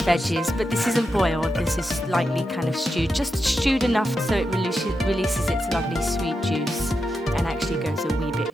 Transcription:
Already playing: A#3 F4 G4
0.00 G1 G3 A#4, snare, closed hi-hat
0.12 D4, mid tom
0.24 G2 A#3, closed hi-hat
0.36 F4 C5
0.48 A#1 A3 A#3 D4 A#4 A5, kick, closed hi-hat
0.60 D4
0.72 A#2 A#3 A#4, closed hi-hat
0.83 F4
0.95 D4, snare, closed hi-hat
1.07 A#1
1.19 A#1 F4 D5, kick, closed hi-hat
1.31 A#4
1.43 A4 D5, kick, closed hi-hat
1.55 A#1 D5, mid tom
1.67 A#1 A#4 C5, kick, closed hi-hat
1.79 F5
1.90 A#1 A3 D5, snare, closed hi-hat
2.02 D4, mid tom
2.14 C3 A#3 C4 D#4 A#4 D#5, closed hi-hat
2.26 D#4
2.38 G3, closed hi-hat
2.50 C4
2.62 C3 A#3, closed hi-hat
2.74 D#4
2.86 C4, snare, closed hi-hat
2.98 C2, mid tom
3.10 C2 D#4, kick, closed hi-hat
3.22 A#4
3.33 G4, kick, closed hi-hat
3.45 C2 C5
3.57 C2 A#4, kick, closed hi-hat
3.69 D#5
3.81 C2 G3 C4 D#4 G4 A#4, snare, closed hi-hat
3.93 C4
4.05 C3 A#3, closed hi-hat
4.17 D#4 C5, mid tom
4.29 A#1 A3 A#3 D4 A4 A#4, kick, closed hi-hat
4.41 D4
4.53 A#2 A#3 A#4, closed hi-hat
4.65 F4
4.76 D4 C5, snare, closed hi-hat
4.88 A#1
5.00 A#1 F4 D5, kick, closed hi-hat
5.12 A#4
5.24 A4 D5, kick, closed hi-hat
5.36 A#1 D5, mid tom
5.48 A#1 A#4 F5, kick, closed hi-hat
5.60 F5
5.71 A#1 A3 G5, snare, closed hi-hat
5.83 D4, mid tom
5.95 G1 G3 A#3 F4 G4 A#4 F5, closed hi-hat
6.07 F4
6.19 G3, closed hi-hat
6.31 D4
6.43 G2 A#3, closed hi-hat
6.55 F4
6.67 D4, snare, closed hi-hat
6.79 G1
6.91 G1 F4, kick, closed hi-hat
7.03 A#4
7.15 G4, closed hi-hat
7.26 G1 D5, mid tom
7.38 G1 A#4, kick, closed hi-hat
7.50 F5
7.62 G1 G3 A#3 F4 G4 A#4, snare, closed hi-hat
7.74 D4, mid tom
7.86 G2 A#3, closed hi-hat
7.98 F4 C5
8.10 A#1 A3 A#3 D4 A4 A#4, kick, closed hi-hat
8.22 D4
8.33 A#2 A#3 A#4, closed hi-hat
8.46 F4

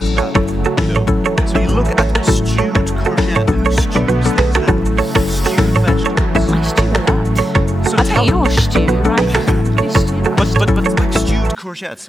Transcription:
Already playing: A1 C#3 F#3 A3 C#4 E4 A4
0.05 shaker
0.18 A4 C#5, shaker
0.35 F#1 F#3 C#4 E4 A4 C#5, finger snap, kick, cross-stick, shaker
0.48 shaker
0.64 F#4 A4, shaker
0.77 A1 E3 F#3 C#4 E4 A4, finger snap, kick, cross-stick, open hi-hat, shaker
0.95 A4 C#5, mid tom, shaker
1.07 F#3 C#4 E4 A4, kick, shaker
1.25 A4 C#5, shaker
1.38 finger snap, kick, cross-stick, shaker
1.55 A1 F#3 C#4 E4 A4 C#5 E5, shaker
1.68 A1, shaker
1.85 shaker
1.98 A1 A4 C#5, finger snap, cross-stick, open hi-hat, shaker
2.15 finger snap, cross-stick, shaker
2.27 A1 C#3 F#3 C#4 E4 F#4 A4, kick, shaker
2.45 shaker
2.58 A4 C#5, shaker
2.75 F#1 F#3 C#4 E4 A4 C#5, finger snap, kick, cross-stick, shaker
2.88 shaker
3.04 F#4 A4, shaker
3.17 F#3 C#4 E4 A4, finger snap, kick, cross-stick, open hi-hat, shaker
3.35 A4 C#5, mid tom, shaker
3.47 B1 D3 F#3 B3 D4 A4, kick, shaker
3.65 A4 C#5, shaker
3.78 finger snap, kick, cross-stick, shaker
3.95 B1 F#3 B3 D4 A4 B4 D5, shaker
4.08 B1 F#4 B4, shaker
4.25 F#3 B3 D4 A4, shaker
4.38 B1 G#4 B4, finger snap, cross-stick, open hi-hat, shaker
4.55 F#4 A4, finger snap, cross-stick, shaker
4.67 A1 C#3 F#3 C#4 E4 F#4 A4, kick, shaker
4.85 shaker
4.98 A4 C#5, shaker
5.15 F#1 F#3 C#4 E4 A4 C#5, finger snap, kick, cross-stick, shaker
5.28 shaker
5.45 F#4 A4, shaker
5.58 A1 E3 F#3 A3 C#4 E4 A4, finger snap, kick, cross-stick, open hi-hat, shaker
5.75 A4 C#5, mid tom, shaker
5.87 F#3 C#4 E4 A4, kick, shaker
6.05 A4 C#5, shaker
6.17 finger snap, kick, cross-stick, shaker
6.35 A1 F#3 C#4 E4 A4 C#5 E5, shaker
6.48 A1, shaker
6.65 shaker
6.78 A1 A4 C#5, finger snap, cross-stick, open hi-hat, shaker
6.95 finger snap, cross-stick, shaker
7.07 A1 C#3 F#3 C#4 E4 F#4 A4, finger snap, kick, cross-stick, shaker
7.25 shaker
7.38 A4 C#5, shaker
7.55 F#1 F#3 C#4 E4 A4 C#5, finger snap, kick, cross-stick, shaker
7.68 shaker
7.84 F#4 A4, shaker
7.98 F#3 C#4 E4 A4, finger snap, kick, cross-stick, open hi-hat, shaker
8.15 A4 C#5, mid tom, shaker
8.28 B1 D3 F#3 B3 D4 A4, kick, shaker
8.45 A4 C#5, shaker
8.57 finger snap, kick, cross-stick, mid tom, shaker
8.75 B1 F#3 B3 D4 A4 B4 D5, shaker
8.88 B1 F#4 B4, shaker
9.04 F#3 B3 D4 A4, shaker
9.18 B1 G#4 B4, finger snap, cross-stick, open hi-hat, shaker
9.35 F#4 A4, finger snap, cross-stick, shaker
9.47 A1 C#3 F#3 C#4 E4 F#4 A4, kick, shaker
9.65 shaker
9.78 A4 C#5, shaker
9.95 F#1 F#3 C#4 E4 A4 C#5, finger snap, kick, cross-stick, shaker
10.07 shaker
10.24 F#4 A4, shaker
10.37 A1 E3 F#3 C#4 E4 A4, finger snap, kick, cross-stick, open hi-hat, shaker
10.55 A4 C#5, mid tom, shaker
10.68 F#3 C#4 E4 A4, kick, shaker
10.85 A4 C#5, shaker
10.97 finger snap, kick, cross-stick, shaker
11.15 A1 F#3 C#4 E4 A4 C#5 E5, shaker
11.28 A1, shaker
11.45 shaker

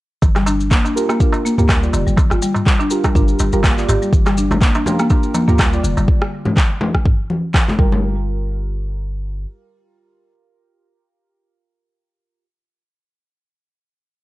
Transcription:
0.22 G1, kick, darbuka tek, darbuka dum, maracas
0.35 G3, cross-stick, clap, darbuka ka, maracas
0.46 D4, darbuka tek, maracas
0.60 maracas
0.71 A#3, kick, clap, maracas
0.85 D4, darbuka tek, maracas
0.96 F4 G4 A#4, maracas
1.09 A#3, cross-stick, darbuka tek, maracas
1.20 D4 F4 G4 A#4, kick, maracas
1.32 darbuka tek, maracas
1.45 A#3, maracas
1.58 D2 A#3 F4 G4 A#4, mid tom, maracas
1.69 G3, kick, cross-stick, clap, darbuka tek, maracas
1.82 F4 G4 D5, maracas
1.93 F1 D3, darbuka tek, maracas
2.07 G1 G3, maracas
2.16 kick, darbuka ka, darbuka tek, darbuka dum, maracas
2.30 G1 F4, cross-stick, darbuka ka, maracas
2.42 G3, maracas
2.54 mid tom, darbuka tek, maracas
2.66 G3, kick, clap, maracas
2.79 D4, darbuka tek, maracas
2.90 F4 G4 A#4, maracas
3.04 G3, kick, cross-stick, darbuka tek, maracas
3.15 G1 D4 F4 G4 A#4, kick, mid tom, maracas
3.28 maracas
3.39 G1 G3, darbuka tek, maracas
3.53 G1 G3 F4 G4 A#4, maracas
3.63 A#3, kick, cross-stick, clap, darbuka tek, maracas
3.77 F4 G4 D5, clap, maracas
3.89 G1 G4, mid tom, darbuka tek, maracas
4.02 G3, maracas
4.13 G1, kick, darbuka dum, maracas
4.26 G3, cross-stick, clap, darbuka ka, darbuka tek, maracas
4.38 D4, maracas
4.51 high conga, darbuka tek, low conga, maracas
4.62 A#3, kick, clap, maracas
4.75 D4, darbuka tek, maracas
4.86 F4 G4 A#4, high conga, low conga, maracas
4.99 A#3, cross-stick, maracas
5.10 D4 F4 G4 A#4, kick, darbuka tek, maracas
5.23 maracas
5.34 A#3, high conga, darbuka tek, maracas
5.48 D2 A#3 F4 G4 A#4, mid tom, maracas
5.58 G3, kick, cross-stick, clap, darbuka tek, maracas
5.73 F4 G4 D5, maracas
5.83 F1 D3, maracas
5.97 G1 G3, darbuka tek, maracas
6.08 kick
6.22 cross-stick
6.45 mid tom, high conga, low conga
6.57 kick, clap
6.81 high conga, low conga
6.95 kick, cross-stick
7.05 kick, mid tom
7.30 high conga
7.54 kick, cross-stick, clap, high conga
7.68 clap, low conga
7.79 G1 G3 F4 G4 A#4, kick
7.92 low conga

